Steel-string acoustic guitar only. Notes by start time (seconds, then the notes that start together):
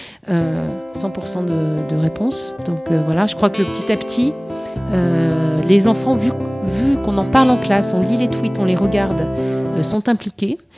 0.40 C3 C4
0.68 E4
0.95 E3 C4
1.23 G3
1.49 G2 E4
1.77 C4
2.04 E3
2.32 G4
2.59 C3 C4
2.87 E4
3.13 E3 C4
3.40 G3
3.54 A3
3.68 C3 E4
3.81 G4
3.96 C4
4.22 E3
4.50 E4
4.76 C3 E4
5.03 G3
5.30 E3 E4
5.58 G3
5.86 C4
6.12 G2 E4
6.40 C4
6.68 G3
6.94 C3 E4
7.21 G3
7.36 A3
7.48 E3 E4
7.76 A3
8.03 C4
8.29 C3 E4
8.57 C4
8.84 A3
9.10 C3 E4
9.39 G3
9.64 E3 E4
9.91 G3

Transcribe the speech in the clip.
100% de, de réponses. Donc voilà, je crois que petit à petit, les enfants, vu, vu qu'on en parle en classe, on lit les tweets, on les regarde, sont impliqués.